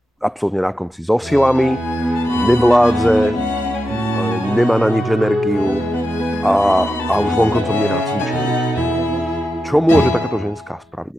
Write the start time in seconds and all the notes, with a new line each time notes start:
1.22 E2 E5
1.48 B3 G#4
1.64 F#5
1.75 E2 G#5
2.02 B3 G#4
2.15 A5
2.27 D#2 B3 F#4 B5
2.56 B3 F#4
2.70 A5
2.82 E2 B3 E4 G#5
2.95 F#5
3.10 B3 E4
3.22 E5
3.34 C#2 C#4 E4 F#5
3.74 G#5
3.89 A2 C#4 F#4 A5
4.32 G#5
4.43 B2 D#4 F#4 F#5
4.98 F#4
5.25 G#4
5.52 E2 G#3 G#4 E5
5.66 B3 B4
5.80 G#3 G#4
5.93 B3 B4 F#5
6.05 G#3 G#4 G#5
6.20 B3 B4
6.33 G#3 G#4
6.46 B3 B4 A5
6.57 D#2 D#4 F#4 B5
6.73 B3 D#4
6.86 D#4 F#4
6.99 B3 D#4 A5
7.12 E2 G#3 G#4 G#5
7.27 B3 B4 F#5
7.40 G#3 G#4
7.53 B3 B4 E5
7.66 C#3 C#4 G#4 E5
8.07 F#5
8.19 B2 D#4 A4 G#5
8.33 F#5
8.76 E2 E4 G#4 E5
9.89 E2 E4 G#4 E5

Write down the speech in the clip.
absolútne na konci so silami, nevládze, nemá na nič energiu, a, a už vonkoncom nie na cvičenie. Mhm. Čo môže takáto ženská spraviť?